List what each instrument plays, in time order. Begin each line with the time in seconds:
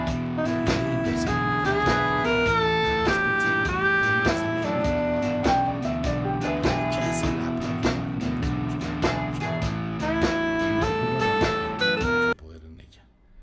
0.06 fingered electric bass E1, overdriven electric guitar E2 B2, kick, closed hi-hat
0.38 tenor saxophone D#4
0.44 fingered electric bass G#1, overdriven electric guitar E2 B2, tenor saxophone E4, snare, closed hi-hat
0.66 fingered electric bass B1, overdriven electric guitar E2 C#3, kick, snare, closed hi-hat
1.04 fingered electric bass D2, overdriven electric guitar E2 B2, snare, closed hi-hat
1.26 fingered electric bass B1, overdriven electric guitar E2 D3, tenor saxophone G#4, kick, snare, closed hi-hat
1.63 fingered electric bass D2, overdriven electric guitar E2 D3, horn section D4 E4 G#4, tenor saxophone G#4, snare, closed hi-hat
1.85 fingered electric bass B1, overdriven electric guitar E2 D3, horn section D4 E4 B4, kick, snare, closed hi-hat
2.23 fingered electric bass C#2, overdriven electric guitar E2 B2, tenor saxophone A#4, snare, closed hi-hat
2.45 fingered electric bass A1, overdriven electric guitar A2 E3, tenor saxophone A4, kick, closed hi-hat
2.83 fingered electric bass C#2, overdriven electric guitar A2 E3, snare, closed hi-hat
3.05 fingered electric bass E2, overdriven electric guitar A2 F#3, tenor saxophone G4, kick, snare, closed hi-hat
3.43 fingered electric bass G2, overdriven electric guitar A2 E3, snare, closed hi-hat
3.64 fingered electric bass E2, overdriven electric guitar A2 G3, tenor saxophone G4, kick, closed hi-hat
4.02 fingered electric bass G2, overdriven electric guitar A2 G3, snare, closed hi-hat
4.24 fingered electric bass E2, overdriven electric guitar A2 G3, horn section C#4 G4 A4, kick, snare, closed hi-hat
4.29 tenor saxophone E4
4.62 fingered electric bass F#2, overdriven electric guitar A2 E3, horn section C#4 G4 A4, tenor saxophone D4, snare, closed hi-hat
4.84 fingered electric bass E1, overdriven electric guitar E2 B2, kick, closed hi-hat
5.21 fingered electric bass G#1, overdriven electric guitar E2 B2, snare, closed hi-hat
5.43 fingered electric bass B1, overdriven electric guitar E2 C#3, upright piano F#5, kick, snare, closed hi-hat
5.47 upright piano G5
5.67 upright piano D5
5.80 fingered electric bass D2, overdriven electric guitar E2 B2, snare, closed hi-hat
5.85 upright piano E5
6.03 fingered electric bass B1, overdriven electric guitar E2 D3, upright piano D5, kick, snare, closed hi-hat
6.25 upright piano G4
6.40 fingered electric bass D2, overdriven electric guitar E2 D3, horn section D4 E4 G#4, snare, closed hi-hat
6.45 upright piano B4
6.62 fingered electric bass B1, overdriven electric guitar E2 D3, horn section D4 E4 G#4, upright piano G4, kick, snare, closed hi-hat
7.00 fingered electric bass C#2, overdriven electric guitar E2 B2, snare, closed hi-hat
7.05 upright piano E4
7.21 fingered electric bass E1, overdriven electric guitar E2 B2, upright piano D#4, kick, closed hi-hat
7.26 upright piano E4
7.60 fingered electric bass G#1, overdriven electric guitar E2 B2, snare, closed hi-hat
7.82 fingered electric bass B1, overdriven electric guitar E2 C#3, kick, snare, closed hi-hat
8.20 fingered electric bass D2, overdriven electric guitar E2 B2, snare, closed hi-hat
8.42 fingered electric bass B1, overdriven electric guitar E2 D3, kick, closed hi-hat
8.80 fingered electric bass D2, overdriven electric guitar E2 D3, snare, closed hi-hat
9.02 fingered electric bass B1, overdriven electric guitar E2 D3, horn section D4 E4 G#4, kick, snare, closed hi-hat
9.39 fingered electric bass G#1, overdriven electric guitar E2 B2, horn section D4 E4 G#4, snare, closed hi-hat
9.62 fingered electric bass A1, overdriven electric guitar A2 E3, kick, snare, closed hi-hat
9.99 fingered electric bass C#2, overdriven electric guitar A2 E3, tenor saxophone E4, snare, closed hi-hat
10.21 fingered electric bass E2, overdriven electric guitar A2 F#3, kick, snare, closed hi-hat
10.59 fingered electric bass G2, overdriven electric guitar A2 E3, snare, closed hi-hat
10.81 fingered electric bass E2, overdriven electric guitar A2 G3, tenor saxophone A4, kick, snare, closed hi-hat
11.18 fingered electric bass G2, overdriven electric guitar A2 G3, horn section C#4 G4 A4, tenor saxophone A4, snare, closed hi-hat
11.40 fingered electric bass E2, overdriven electric guitar A2 G3, horn section C#4 G4 A4, kick, snare, closed hi-hat
11.79 fingered electric bass F#2, overdriven electric guitar A2 E3, tenor saxophone B4, snare, closed hi-hat
11.96 tenor saxophone A4, closed hi-hat
12.01 fingered electric bass E1, overdriven electric guitar E2 B2, tenor saxophone A#4, kick